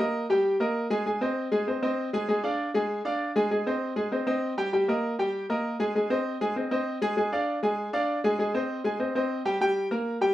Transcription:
0.00 A#3 A#4 D#5
0.30 G3 G4 G5
0.60 A#3 A#4 D#5
0.90 G#3 G#4 G#5
1.06 G#3 G#4 G#5
1.21 C4 C5 D#5
1.52 G#3 G#4 G#5
1.67 C4 C5 D#5
1.83 C4 C5 D#5
2.13 G#3 G#4 G#5
2.29 G#3 G#4 G#5
2.44 D4 D5 F5
2.74 G#3 G#4 G#5
3.05 D4 D5 F5
3.36 G#3 G#4 G#5
3.51 G#3 G#4 G#5
3.67 C4 C5 D#5
3.96 G#3 G#4 G#5
4.12 C4 C5 D#5
4.27 C4 C5 D#5
4.57 G3 G4 G5
4.73 G3 G4 G5
4.88 A#3 A#4 D#5
5.19 G3 G4 G5
5.50 A#3 A#4 D#5
5.80 G#3 G#4 G#5
5.95 G#3 G#4 G#5
6.10 C4 C5 D#5
6.41 G#3 G#4 G#5
6.56 C4 C5 D#5
6.71 C4 C5 D#5
7.02 G#3 G#4 G#5
7.17 G#3 G#4 G#5
7.32 D4 D5 F5
7.63 G#3 G#4 G#5
7.93 D4 D5 F5
8.24 G#3 G#4 G#5
8.39 G#3 G#4 G#5
8.54 C4 C5 D#5
8.84 G#3 G#4 G#5
9.00 C4 C5 D#5
9.15 C4 C5 D#5
9.45 G3 G4 G5
9.61 G3 G4 G5
9.91 A#3 A#4 A#5
10.21 G3 G4 G5

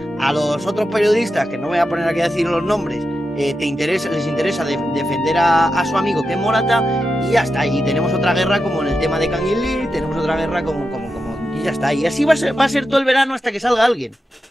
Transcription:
Already playing: A#1 A#3 D#4 F4 A#4
0.17 C5
0.54 G3 D4 A#4
1.28 D#5
1.64 D2 F3 D5
2.40 C5
2.75 D4 A#4
3.87 G1 A#3 D4 G4 D5
4.70 A#5
5.09 G3
5.47 A3 C4
5.84 A#3 A5
6.23 C2 A#3 C4 G4 G5
7.02 F5
7.40 G3 A#3 G4 D#5
8.58 D2 F#3 A3 F#4 D5
9.38 C5
9.80 D#2 G3 D4 A#4
10.65 G4
11.07 D2 A3 D4 F#4

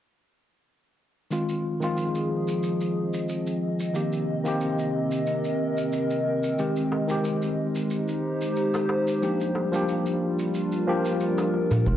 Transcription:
1.31 D#3 F3 G#3 C4 F4, shaker
1.49 shaker
1.68 G#4
1.80 D#3 G#3 C4, shaker
1.84 C4 F4
1.96 D#5, shaker
2.15 shaker
2.48 shaker
2.63 shaker
2.81 shaker
3.14 shaker
3.29 shaker
3.47 shaker
3.80 shaker
3.94 C3 D#3 A#3 C4 G4, shaker
4.13 shaker
4.44 D#3 A#3 C4, shaker
4.48 G4
4.61 shaker
4.67 A#4
4.79 shaker
5.12 shaker
5.27 shaker
5.45 shaker
5.78 shaker
5.93 shaker
6.11 shaker
6.44 shaker
6.58 D#3 G#3 C4 G4, shaker
6.77 shaker
6.92 darbuka ka
7.07 D#3 G#3 C4 D#4, shaker
7.11 G4
7.25 shaker
7.43 shaker
7.66 G4
7.75 C5, shaker
7.91 shaker
8.08 shaker
8.41 shaker
8.57 shaker
8.74 darbuka ka, darbuka tek, shaker
8.89 darbuka tek
9.08 shaker
9.22 F3 G3 A#3 D4 G4, shaker
9.41 shaker
9.55 F4, darbuka ka, darbuka tek
9.72 F3 A#3 D4, shaker
9.76 G4
9.81 D4
9.89 shaker
10.06 shaker
10.39 A#4, shaker
10.55 shaker
10.72 shaker
10.87 F3 A#3 D4 G4
11.05 shaker
11.21 shaker
11.38 darbuka tek, shaker
11.54 darbuka ka
11.71 darbuka dum, shaker
11.85 F1 D#3 G#3 C4 F4, kick, shaker

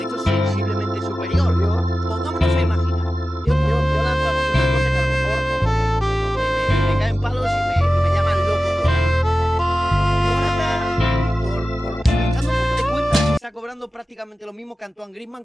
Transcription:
Already playing: A2 C4 E4 F4 A4
0.26 G2 D3 F3 C4 E4
1.33 F2
2.41 E2 D3 F3 C4 E4
3.47 D2 A#3 C#4 F4 F#4 C5
3.82 A3 C4 D4 F4
4.54 C2 D3 F3 C4 E4
5.62 A1 A4
6.01 G4
6.36 C5
6.68 G1 D3 F3 C4 E4
7.44 F5
7.76 F1 A3 C4 F4 E5
7.81 D5
8.84 E1 D3 F3 C4 E4 C5
9.23 A4
9.59 F4
9.91 G1
10.98 A1 D3 F3 C4 E4
12.06 A#1 A#2 A3 C4 D4 F4 A5, kick, closed hi-hat
12.41 closed hi-hat
12.46 C5
12.77 closed hi-hat
12.81 D5
13.12 D2 A#2 A3 D4 F4, snare, closed hi-hat

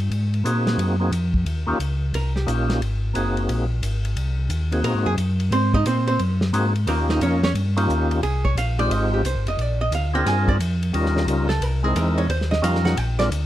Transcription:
0.10 G#2, ride
0.34 ride
0.44 A#2 A#3 C4 D#4 F#4 G#4, hi-hat pedal, ride
0.67 snare, ride
0.78 F#2, ride
1.00 A#3 C4 D#4 F#4 G#4
1.11 F2, hi-hat pedal, ride
1.34 kick
1.45 D#2, ride
1.67 D#2 A#3 C#4 D#4 F4 G4
1.79 C#2, hi-hat pedal, ride
2.14 C2 A#4, ride
2.36 G4, snare
2.46 A#1 A#3 C#4 D#4 F4 G4, hi-hat pedal, ride
2.70 snare, ride
2.81 G#1, ride
3.14 F#1 A#3 C4 D#4 F#4 G#4, hi-hat pedal, ride
3.37 ride
3.49 A#1, ride
3.82 G#1, hi-hat pedal, ride
4.05 ride
4.16 C2, ride
4.49 D#2, hi-hat pedal, ride
4.71 A#3 C4 D#4 F#4 G#4, ride
4.83 A#2 A#4, ride
4.94 G#2
5.06 F#2 G#4
5.17 F#2, hi-hat pedal, ride
5.40 ride
5.51 G#2 C4 C5, ride
5.74 D#4 D#5, kick
5.85 A#2 C4 C5, hi-hat pedal, ride
6.07 C4 C5, ride
6.19 F#2, ride
6.41 snare
6.53 G#2 A#3 C4 D#4 F#4 G#4, hi-hat pedal, ride
6.76 ride
6.87 D#2 A#3 C#4 D#4 F4 G4 A#4, ride
7.09 D#4 D#5, snare
7.21 F2 A#3 C#4 D#4 F4 A#4 C#5, hi-hat pedal, ride
7.43 C#4 C#5, snare, ride
7.54 G2, ride
7.77 A#3 C#4 D#4 F4 G4, ride
7.89 D#2, hi-hat pedal
8.11 ride
8.22 C2 G#4, ride
8.45 C#5, kick
8.55 A#1 F5, hi-hat pedal, ride
8.79 G#3 C4 D#4 F4 G4 D5, ride
8.90 G#1 D#5, ride
9.14 G4
9.24 C2 C5, hi-hat pedal, ride
9.35 G#1
9.46 F1 D#5, ride
9.57 A#1, ride
9.61 D5
9.81 D#5
9.91 D2 F5, hi-hat pedal, ride
10.14 C4 D4 F4 G#4 A#4 G5
10.25 G2 G#5, snare, ride
10.48 D5, kick
10.59 F2, hi-hat pedal, ride
10.83 ride
10.93 D#2 G3 C#4 D#4 F4 A#4, ride
11.06 snare
11.17 snare
11.27 C#2 G3 C#4 D#4 F4 A#4, hi-hat pedal, ride
11.49 A4, snare, ride
11.61 C2 A#4, ride
11.83 G#3 C4 D#4 E4 G#4 A#4
11.95 E2 A#4, hi-hat pedal, ride
12.18 C#5, ride
12.29 D#2 C5, ride
12.41 snare
12.51 D#5, snare
12.62 F2 G3 C#4 D#4 F4 A#4 F5, hi-hat pedal, ride
12.75 snare
12.85 F#5, snare
12.97 A#1 G5, ride
13.19 G#3 C4 D4 F4 A#4 D5, snare, ride
13.31 D2, hi-hat pedal, ride

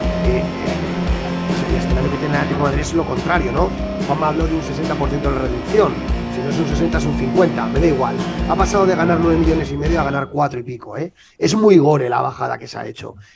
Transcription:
Already playing: F2 C3 F3
0.01 F1 C3 F3 A3 C4 F4 D#5, kick, crash
0.06 F2
0.24 D#2, kick, crash
0.44 F1 F2 C3 F3 F5, crash
0.64 D#2 F2 C3 F3 A3 C4 F4 D#5, snare, crash
0.84 F1 C5, crash
1.04 F1 F2 C3 F3 A3 C4 F4, kick, crash
1.28 F1, crash
1.48 F1, snare, crash
1.67 F1 F2 C3 F3 A3 C4 F4, kick, snare, crash
1.90 D#2, kick, crash
2.11 F1 F2 C3 F3, crash
2.29 D#2 F2 C3 F3 A3 C4, snare
2.34 F4
2.52 B1, mid tom
2.64 snare
2.71 C1 C2 G2 C3, kick, open hi-hat
3.14 C1 A#5, snare, open hi-hat
3.36 G5, kick
3.56 C1 F5, kick, open hi-hat
3.70 snare
3.76 C1 D#5, kick
3.99 C1 C5, snare, open hi-hat
4.18 C1 C2 G2 C3 A#4
4.39 C1 C2 G2 C3 G4, kick, open hi-hat
4.63 F4
4.82 C1 D#4, snare, open hi-hat
5.02 D#4, kick
5.23 C1, kick, open hi-hat
5.45 C1, kick
5.66 C1, snare, open hi-hat
5.86 C1 C2 G2 C3
6.07 A#1 A#2 F3 A#3, kick, open hi-hat
6.50 A#1, snare, open hi-hat
6.71 C6, kick
6.85 A#5
6.92 A#1 G5, kick, open hi-hat
7.05 A#5
7.13 A#1 G5, kick
7.25 F5
7.33 A#1 D5, snare, open hi-hat
7.52 A#1 A#2 F3 A#3
7.74 A#1 A#2 F3 A#3, kick, open hi-hat
8.17 A#1 C6, snare, open hi-hat
8.39 A#5, kick
8.59 A#1 G5, kick, snare
8.70 snare
8.80 A#1 F#5, high tom
8.92 high tom
9.01 A#1 F5, mid tom
9.13 mid tom
9.21 A#1 F3 A#3 C5, floor tom
9.25 A#2
9.33 floor tom
9.42 C1 C2 G2 C3, kick, snare
9.84 C1 C2 G2 C3, kick, crash

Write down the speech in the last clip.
Eh, eh, eh, el escenario que tiene el Atlético Madrid es lo contrario, ¿no? Juanma habló de un 60% de reducción. Si no es un 60, es un 50. Me da igual. Ha pasado de ganar 9 millones y medio a ganar 4 y pico. Es muy gore la bajada que se ha hecho.